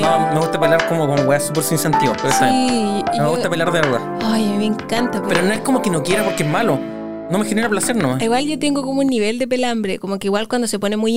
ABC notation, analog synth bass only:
X:1
M:4/4
L:1/16
Q:"Swing 16ths" 1/4=79
K:Gmix
V:1 name="Analog synth bass" clef=bass
A,,,3 z2 B,,, B,,,2 z2 B,,,2 z2 D,,2 | G,,,6 G,,,4 B,,,2 A,,, A,,, z E,,, | A,,,16 |]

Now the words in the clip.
No, me gusta pelar como con weas súper sin sentido. Pero sí. No me gusta pelar de verdad. Ay, a mí me encanta pelar. Pero no es como que no quiera porque es malo. No me genera placer nomás. Igual yo tengo como un nivel de pelambre, como que igual cuando se pone muy